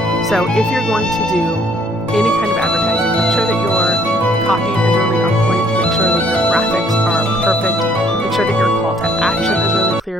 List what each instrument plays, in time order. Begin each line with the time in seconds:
Already playing: harp A1 A2 A3 B3 C#4 E4, mandolin B4, fiddle B4, tin whistle B5
0.12 harp A3 C#4 E4
0.28 harp A3 C#4 E4, fiddle A4, mandolin A4, tin whistle A5
0.47 harp A1 A2, mandolin A4, fiddle A4, tin whistle G#5
0.60 tin whistle A5
0.66 harp A3 C#4 E4
0.84 harp A3 C#4 E4
1.00 harp E2
1.20 harp A3 C#4 E4
1.37 harp A3 C#4 E4
1.53 harp A1 A2
1.73 harp A3 C#4 E4
1.90 harp A3 C#4 E4
2.08 harp A1 A2, mandolin C#5, fiddle C#5, tin whistle C#6
2.25 harp A3 C#4 E4, mandolin D5
2.43 harp A3 C#4 E4, fiddle C#5, mandolin C#5, tin whistle C#6
2.59 harp E2, fiddle E5, mandolin E5, tin whistle E6
2.81 harp A3 C#4 E4
2.95 harp A3, fiddle F#5, mandolin F#5, tin whistle F#6
2.99 harp C#4 E4
3.08 tin whistle F#6
3.14 harp A1 A2, mandolin E5, fiddle E5, tin whistle E6
3.34 harp A3 C#4 E4
3.50 harp A3 C#4 E4, mandolin C#5, tin whistle C#6
3.67 harp A1 A2, mandolin E5, fiddle E5, tin whistle E6
3.88 harp G#3 B3 E4
4.04 harp G#3 B3 E4, mandolin C#5, fiddle C#5, tin whistle C#6
4.21 harp A2, mandolin B4, fiddle B4, tin whistle B5
4.34 mandolin B4
4.40 harp G#3 B3 E4, fiddle B4
4.46 mandolin B4
4.58 harp G#3 B3 E4, mandolin C#5, fiddle C#5, tin whistle C#6
4.74 harp A1 A2, mandolin B4, fiddle B4, tin whistle B5
4.93 harp G#3 B3, mandolin C#5
4.97 harp E4
5.12 harp G#3 B3 E4, fiddle B4, tin whistle B5
5.28 harp A1 A2, mandolin C#5, fiddle C#5, tin whistle C#6
5.42 fiddle D5
5.48 harp A3 C#4 E4
5.54 fiddle C#5
5.64 harp A3 C#4 E4, mandolin C#5, fiddle C#5, tin whistle C#6
5.75 fiddle F#5
5.82 harp E2, mandolin E5, fiddle E5, tin whistle E6
6.01 harp A3 C#4 E4, mandolin E5
6.16 harp A3 C#4 E4, mandolin F#5, fiddle F#5, tin whistle F#6
6.27 mandolin F#5
6.34 harp A1 A2, mandolin E5, fiddle E5, tin whistle E6
6.54 harp A3 C#4 E4
6.71 harp A3 C#4 E4, mandolin C#5, fiddle C#5, tin whistle C#6
6.88 harp A1 A2, fiddle E5, mandolin E5, tin whistle E6
7.06 harp G#3 B3, fiddle E5, mandolin E5, tin whistle E6
7.11 harp E4
7.25 harp G#3 B3 E4, mandolin D5, tin whistle D6
7.41 harp A2, fiddle E5, mandolin E5, tin whistle E6
7.61 harp G#3 B3 E4, fiddle E5, mandolin E5, tin whistle E6
7.77 harp G#3 B3 E4, mandolin B4, fiddle B4, tin whistle B5
7.94 harp A1 A2, mandolin C#5, fiddle C#5, tin whistle C#6
8.08 tin whistle D6
8.14 harp G#3 B3 E4
8.20 mandolin C#5, fiddle C#5, tin whistle C#6
8.25 tin whistle C#6
8.29 harp G#3 B3 E4, mandolin B4, fiddle B4 C#5, tin whistle B5
8.47 harp A1 A2, mandolin C#5, fiddle C#5, tin whistle C#6
8.66 harp A3 C#4 E4
8.85 harp A3 C#4 E4
9.01 harp E2, mandolin E5, fiddle E5, tin whistle E6
9.20 harp A3 C#4 E4
9.37 harp A3 C#4 E4, mandolin F#5, fiddle F#5, tin whistle F#6
9.48 fiddle D5, mandolin E5
9.54 harp A1 A2, fiddle E5, tin whistle E6
9.74 harp A3 C#4 E4
9.90 harp A3 C#4 E4, fiddle C#5, mandolin C#5, tin whistle C#6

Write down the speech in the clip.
So if you're going to do any kind of advertising, make sure that your copy is really on point. Make sure that your graphics are perfect. Make sure that your call to action is really clear.